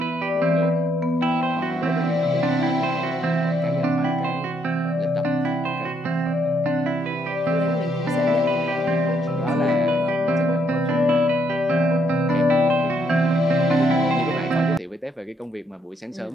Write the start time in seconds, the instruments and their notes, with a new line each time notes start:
Already playing: harp B4 D5 E5
0.01 clean electric guitar B4
0.21 clean electric guitar G4, harp D5
0.42 marimba E3, clean electric guitar C4
0.62 harp B4
1.03 marimba B3
1.21 violin section C4 E4, clean electric guitar E4, harp G5
1.43 clean electric guitar C5
1.62 clean electric guitar F#4, harp F#5
1.83 marimba E3, clean electric guitar C4
2.03 harp D5
2.23 marimba C3
2.42 marimba C4, clean electric guitar D4, harp F#5
2.62 clean electric guitar E4, harp G5
2.83 clean electric guitar C5
3.03 clean electric guitar F#4, harp F#5
3.23 marimba E3, clean electric guitar C4
3.44 harp D5
3.64 marimba C3
3.83 marimba C4, clean electric guitar D4, harp F#5
4.03 clean electric guitar E4, harp G5
4.24 clean electric guitar C5
4.44 clean electric guitar F#4, harp F#5
4.65 marimba E3, clean electric guitar C4
4.85 harp D5
5.06 marimba C3
5.25 marimba C4, clean electric guitar D4, harp F#5
5.45 clean electric guitar E4, harp G5
5.65 clean electric guitar C5
5.85 clean electric guitar F#4, harp F#5
6.05 marimba E3, clean electric guitar C4
6.26 harp D5
6.46 marimba C3
6.66 marimba C4, clean electric guitar D4, harp F#5
6.86 violin section C4 G4, clean electric guitar E4, harp E5
7.06 clean electric guitar B4
7.26 clean electric guitar G4, harp D5
7.47 marimba E3, clean electric guitar C4
7.67 harp B4
7.87 marimba C3
8.07 marimba B3, clean electric guitar D4, harp D5
8.27 clean electric guitar E4, harp E5
8.47 clean electric guitar B4
8.68 clean electric guitar G4, harp D5
8.87 marimba E3, clean electric guitar C4
9.08 harp B4
9.28 marimba C3
9.48 marimba B3, clean electric guitar D4, harp D5
9.68 clean electric guitar E4, harp E5
9.88 clean electric guitar B4
10.08 clean electric guitar G4, harp D5
10.28 marimba E3, clean electric guitar C4
10.48 harp B4
10.69 marimba C3, clean electric guitar C4
10.89 marimba B3, clean electric guitar D4, harp D5
11.09 clean electric guitar E4, harp E5
11.29 clean electric guitar B4
11.50 clean electric guitar G4, harp D5
11.69 marimba E3, clean electric guitar C4
11.91 harp B4
12.09 marimba C3, clean electric guitar C4
12.29 marimba B3, clean electric guitar D4, harp D5
12.50 violin section C4 E4, clean electric guitar E4, harp G5
12.70 clean electric guitar C5
12.90 clean electric guitar F#4, harp F#5
13.10 marimba E3, clean electric guitar C4
13.30 harp D5
13.50 marimba C3, clean electric guitar C4
13.70 marimba C4, clean electric guitar D4, harp F#5
13.90 clean electric guitar E4, harp G5
14.11 clean electric guitar C5
14.30 clean electric guitar F#4, harp F#5
14.51 marimba E3, clean electric guitar C4
14.71 harp D5